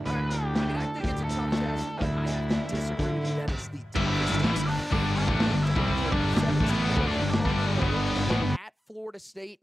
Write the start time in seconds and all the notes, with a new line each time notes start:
0.06 D2 D3 A3 D4 E4 B4, closed hi-hat
0.30 A3 D4 E4 G4, closed hi-hat
0.54 D3 A3 D4 E4, snare, closed hi-hat
0.76 D4 E4 A4, closed hi-hat
0.81 A3
1.00 D2 D3 A3 G4, kick, closed hi-hat
1.05 D4 E4
1.24 E4 A4
1.28 D3 A3 D4, closed hi-hat
1.49 D3 A3 A4, snare, closed hi-hat
1.53 D4 E4
1.75 A3 D4 E4, closed hi-hat
1.98 D2 D3 A3 E4, kick, closed hi-hat
2.02 D4 E4
2.24 A3 D4 E4, closed hi-hat
2.48 D3 A3 D4 E4, snare, closed hi-hat
2.73 D2 A3 D4 E4, closed hi-hat
2.97 D3 A3 D4 E4, kick, closed hi-hat
3.22 D3 A3 D4 E4, closed hi-hat
3.48 kick, crash
3.95 G1 G2 D3 G3 E4 E5, kick, crash
4.19 open hi-hat
4.31 G1 G2 D3
4.43 A1 A2 E3, snare, open hi-hat
4.55 G1 G2 D3
4.67 D4 D5, open hi-hat
4.91 G1 G2 D3 G3 D4 D5, kick, open hi-hat
5.16 D4 D5, open hi-hat
5.28 A1 A2 E3 A3, kick
5.40 snare, open hi-hat
5.52 G1 G2 D3
5.63 E4 E5, open hi-hat
5.76 C2 C3 G3 C4, kick
5.88 kick, open hi-hat
6.12 G1 G2 D3 G3 D4 D5, kick, open hi-hat
6.34 G1 G2 D3 D4 D5, snare, open hi-hat
6.48 G1 G2 D3
6.60 A1 A2 E3 A3, kick, open hi-hat
6.70 B3 B4
6.85 open hi-hat
6.97 D2 D3 A3 D4, kick
7.07 D4 D5, open hi-hat
7.20 G1 G2 D3
7.30 D5, snare, open hi-hat
7.34 D4
7.44 G1 G2 D3 G3, kick
7.58 open hi-hat
7.79 G1 G2 D3 G3 B3 B4, kick, open hi-hat
8.06 open hi-hat
8.16 G1 G2 D3
8.28 A1 A2 E3, snare, open hi-hat
8.40 G1 G2 D3